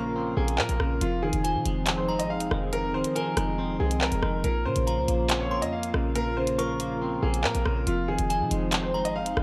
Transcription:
0.00 0.33 A#1 loud
0.00 0.37 A#2 loud
0.00 0.58 C#3 medium
0.00 0.80 F3 medium
0.00 0.35 A#3 medium
0.00 0.98 A#3 medium
0.00 0.98 F4 medium
0.00 0.33 A#4 medium
0.00 0.98 A#4 medium
0.00 0.98 F5 medium
0.00 0.54 C#6 medium
0.00 downlifter medium
0.16 1.01 C4 loud
0.37 0.60 A#1 loud
0.37 1.01 A#3 medium
0.37 0.56 G#4 medium
0.48 closed hi-hat medium
0.58 0.69 A#2 loud
0.58 0.99 A#4 medium
0.58 clap loud
0.69 0.79 A#1 loud
0.69 closed hi-hat medium
0.80 1.00 A#1 loud
0.80 1.01 C#3 medium
0.80 cross-stick loud
1.01 1.32 F1 loud
1.01 2.09 F2 loud
1.01 4.41 F3 medium
1.01 4.41 C4 medium
1.01 4.41 D#4 medium
1.01 1.20 F4 medium
1.01 4.41 G#4 loud
1.01 closed hi-hat medium
1.22 2.30 D#3 medium
1.22 1.94 G#4 medium
1.33 1.56 F1 loud
1.33 closed hi-hat medium
1.44 2.51 F3 medium
1.44 2.05 G#5 medium
1.44 closed hi-hat medium
1.55 1.65 C3 loud
1.65 2.21 F1 loud
1.65 2.07 G#3 medium
1.65 closed hi-hat medium
1.86 2.94 C4 loud
1.86 clap loud
1.86 closed hi-hat loud
1.98 2.16 C5 medium
2.08 3.16 G#3 medium
2.08 2.69 A#5 medium
2.19 2.37 G#1 loud
2.19 2.28 D#5 medium
2.19 closed hi-hat medium
2.30 2.49 F5 medium
2.35 2.50 F1 loud
2.40 closed hi-hat medium
2.51 2.96 F1 loud
2.51 2.93 D#3 medium
2.51 cross-stick loud
2.73 3.80 F2 loud
2.73 2.91 A#4 loud
2.73 closed hi-hat medium
2.94 3.04 D#1 loud
2.94 4.01 D#3 medium
2.94 3.13 C5 medium
3.04 closed hi-hat medium
3.15 4.22 F3 medium
3.15 3.76 A#4 medium
3.15 4.40 G#5 medium
3.15 closed hi-hat medium
3.37 3.78 F1 loud
3.37 3.78 G#3 medium
3.37 cross-stick loud
3.37 closed hi-hat medium
3.58 4.44 C4 loud
3.80 4.11 C2 loud
3.80 4.44 G#3 medium
3.80 3.98 G#4 medium
3.91 closed hi-hat medium
4.01 4.42 A#4 medium
4.01 clap loud
4.12 4.22 F1 loud
4.12 closed hi-hat medium
4.23 4.43 F1 loud
4.23 4.44 D#3 medium
4.23 cross-stick loud
4.44 4.67 A#1 loud
4.44 5.51 A#2 loud
4.44 7.83 A#3 medium
4.44 7.83 F4 medium
4.44 4.63 A#4 medium
4.44 7.83 A#4 medium
4.44 7.83 F5 loud
4.44 closed hi-hat medium
4.65 4.76 A#2 loud
4.65 5.73 C#3 medium
4.65 5.37 C5 medium
4.76 4.99 A#1 loud
4.76 closed hi-hat medium
4.87 5.94 F3 medium
4.87 5.47 A#5 medium
4.87 closed hi-hat medium
4.98 5.08 C#2 loud
5.08 5.63 A#1 loud
5.08 5.50 A#3 medium
5.08 closed hi-hat medium
5.29 6.37 C4 loud
5.29 clap loud
5.29 closed hi-hat loud
5.40 5.59 C#5 medium
5.51 6.58 A#3 medium
5.51 6.12 C6 medium
5.62 5.93 F2 loud
5.62 5.71 D#5 medium
5.62 closed hi-hat medium
5.73 5.91 F5 medium
5.83 closed hi-hat medium
5.94 7.19 A#1 loud
5.94 6.36 C#3 medium
5.94 cross-stick loud
6.15 7.23 A#2 loud
6.15 6.34 A#4 loud
6.15 closed hi-hat medium
6.37 7.44 C#3 medium
6.37 6.56 C5 medium
6.47 closed hi-hat medium
6.58 7.66 F3 medium
6.58 7.19 A#4 medium
6.58 7.40 C#6 medium
6.58 closed hi-hat medium
6.80 7.21 A#3 medium
6.80 closed hi-hat medium
7.02 7.87 C4 loud
7.23 7.46 A#1 loud
7.23 7.87 A#3 medium
7.23 7.41 G#4 medium
7.34 closed hi-hat medium
7.44 7.54 A#2 loud
7.44 7.84 A#4 medium
7.44 clap loud
7.55 7.65 A#1 loud
7.55 closed hi-hat medium
7.66 7.86 A#1 loud
7.66 7.87 C#3 medium
7.66 cross-stick medium
7.87 8.18 F1 loud
7.87 8.94 F2 loud
7.87 9.42 F3 medium
7.87 9.42 C4 medium
7.87 9.42 D#4 medium
7.87 8.05 F4 medium
7.87 9.42 G#4 loud
7.87 closed hi-hat medium
8.08 9.15 D#3 medium
8.08 8.79 G#4 medium
8.18 8.42 F1 loud
8.18 closed hi-hat medium
8.30 9.37 F3 medium
8.30 8.90 G#5 medium
8.30 closed hi-hat medium
8.41 8.51 C3 loud
8.51 9.06 F1 loud
8.51 8.93 G#3 medium
8.51 closed hi-hat medium
8.72 9.42 C4 loud
8.72 clap loud
8.72 closed hi-hat loud
8.83 9.02 C5 medium
8.94 9.42 G#3 medium
8.94 9.42 A#5 medium
9.05 9.22 G#1 loud
9.05 9.14 D#5 medium
9.05 closed hi-hat medium
9.16 9.34 F5 medium
9.21 9.36 F1 loud
9.26 closed hi-hat medium
9.37 9.42 F1 loud
9.37 9.42 D#3 medium
9.37 cross-stick loud

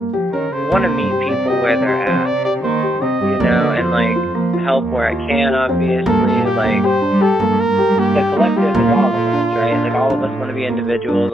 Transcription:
0.13 0.31 F3 medium
0.13 0.28 G4 medium
0.13 frame drum soft
0.33 0.51 D#3 medium
0.33 0.47 C#4 medium
0.33 0.54 A#4 medium
0.52 0.70 C#3 medium
0.52 0.66 A4 medium
0.52 1.30 C5 loud
0.72 0.88 C3 loud
0.72 1.00 A#3 medium
0.72 frame drum medium
1.00 1.17 G2 medium
1.11 1.25 G4 medium
1.11 frame drum soft
1.29 1.38 A#2 medium
1.29 1.44 C4 medium
1.29 1.49 D5 loud
1.40 1.56 C3 medium
1.48 1.64 G4 medium
1.48 1.68 D#5 loud
1.67 1.83 C4 medium
1.67 1.86 D5 loud
1.79 2.02 C3 loud
1.86 2.01 G4 medium
1.86 2.05 C5 loud
2.06 2.18 F3 loud
2.06 2.35 C4 medium
2.06 2.27 C5 loud
2.06 frame drum soft
2.17 2.25 C3 medium
2.25 2.44 D5 loud
2.35 2.51 C3 medium
2.45 2.59 G4 medium
2.45 2.54 D5 loud
2.54 2.62 C3 loud
2.64 2.95 D#3 loud
2.64 2.78 A#3 medium
2.64 3.03 C5 loud
2.83 2.97 G4 medium
2.83 frame drum soft
3.01 3.10 C3 medium
3.01 3.16 C4 medium
3.01 3.42 D#5 loud
3.20 3.29 G2 loud
3.20 3.35 G4 medium
3.20 frame drum soft
3.40 3.48 F2 loud
3.40 3.68 A#3 medium
3.40 3.79 D5 loud
3.40 frame drum medium
3.50 3.58 F2 loud
3.58 3.67 D3 loud
3.77 3.94 F2 loud
3.77 3.92 F4 medium
3.77 4.51 C5 medium
3.77 frame drum soft
3.97 4.11 A#3 medium
4.16 4.30 F4 medium
4.26 4.34 F2 medium
4.35 4.51 F3 medium
4.35 4.49 A#3 medium
4.53 4.68 F4 medium
4.73 5.01 A#3 medium
4.83 5.53 D#2 loud
5.11 5.25 F4 medium
5.30 5.44 A#3 medium
5.49 5.63 G4 medium
5.49 frame drum soft
5.68 6.00 F2 loud
5.68 5.83 C4 loud
5.88 6.01 G4 medium
5.88 frame drum soft
6.06 6.22 G2 loud
6.06 6.34 A#3 loud
6.06 6.25 A4 loud
6.06 frame drum medium
6.27 6.44 A4 loud
6.36 6.51 A#2 loud
6.44 6.59 G4 loud
6.44 6.87 G4 loud
6.44 frame drum soft
6.64 6.72 D2 loud
6.64 6.78 A#3 medium
6.73 6.89 G2 medium
6.84 6.97 G4 loud
6.84 7.23 C5 loud
7.02 7.16 D4 medium
7.11 7.35 G3 loud
7.21 7.35 G4 loud
7.21 7.62 A4 loud
7.40 7.48 G2 loud
7.40 7.68 A#3 medium
7.40 frame drum medium
7.49 7.58 G2 loud
7.60 8.00 A#4 loud
7.69 7.85 G2 loud
7.78 7.92 G4 medium
7.89 7.97 G3 loud
7.97 8.30 G2 loud
7.97 8.12 A#3 loud
7.97 8.39 G4 loud
8.17 8.31 G4 medium
8.17 frame drum soft
8.36 8.45 G3 loud
8.36 8.50 A#3 medium
8.36 8.59 D#4 loud
8.56 8.64 G3 loud
8.56 11.09 F4 loud
8.56 8.70 G4 medium
8.56 frame drum soft
8.75 8.83 A#2 loud
8.75 9.03 A#3 loud
8.75 frame drum medium
8.86 8.93 A#2 loud
8.95 9.02 G3 loud
9.13 9.29 A#2 loud
9.13 9.28 A4 medium
9.33 9.47 D4 medium
9.33 frame drum soft
9.52 9.66 A4 medium
9.52 frame drum soft
9.61 9.69 A#2 loud
9.71 9.87 A#2 loud
9.71 9.85 D4 medium
9.90 10.05 A4 loud
9.90 frame drum soft
10.10 10.38 D4 medium
10.10 frame drum medium
10.20 10.92 A2 loud
10.50 10.63 A4 medium
10.69 10.83 A#3 medium
10.89 11.03 A4 medium
11.08 11.30 G2 medium
11.08 11.22 D4 loud

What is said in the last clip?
want to meet people where they're at, you know, and like help where I can, obviously. Like, the collective is all of us, right? Like, all of us want to be individuals.